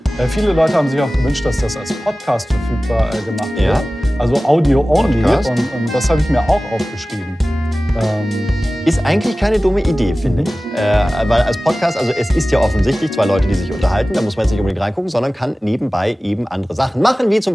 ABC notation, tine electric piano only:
X:1
M:4/4
L:1/16
Q:"Swing 16ths" 1/4=98
K:Ablyd
V:1 name="Tine electric piano"
[B,_CEA]4 z [B,CEA] [A,CEA]6- [A,CEA] z3 | [^F,^A,^C^D]4 z [A,CD=F] [A,CD_A]6- [^A,CD_A] z [_A,=CEF]2- | [A,CEF]4 z [A,CEF] [A,CEg]6- [A,CEg] z3 | [B,CFG]4 z [B,CFB] [B,CFB]6- [B,CFB] z3 |
[B,_CEA]4 z [B,CEF] [A,CEG]6- [A,CEG] z3 | [^A,^C^D^F]4 z [A,CDF] [A,CD=F^F]6- [A,CD=F^F] z [_A,=CE=F]2 |]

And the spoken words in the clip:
Äh, viele Leute haben sich auch gewünscht, dass das als Podcast verfügbar äh, gemacht wird. Ja. Also Audio only. Podcast. Und, und das habe ich mir auch aufgeschrieben. Ähm, Ist eigentlich keine dumme Idee, finde ich. Äh, weil als Podcast, also es ist ja offensichtlich zwei Leute, die sich unterhalten, da muss man jetzt nicht unbedingt reingucken, sondern kann nebenbei eben andere Sachen machen, wie zum